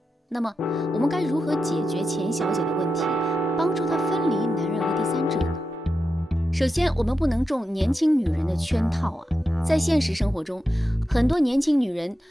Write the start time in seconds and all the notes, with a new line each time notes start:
0.59 E3 D4 F#4 G4 A4
1.48 E3 D4 F#4 G4 A4
2.39 E3 D4 F#4 G4 A4
2.98 E3 D4 F#4 G4 A4
3.89 E3 D4 F#4 G4 A4
4.80 E3 D4 F#4 G4 A4
5.41 E2
5.86 E2
6.31 E2
6.76 E1
7.81 E2
8.26 E2
8.71 E2
9.31 E2
9.46 E2
10.21 A1
10.66 A1
11.11 A1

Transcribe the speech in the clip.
那么，我们该如何解决钱小姐的问题，帮助她分离男人和第三者呢？首先，我们不能中年轻女人的圈套啊。在现实生活中，很多年轻女人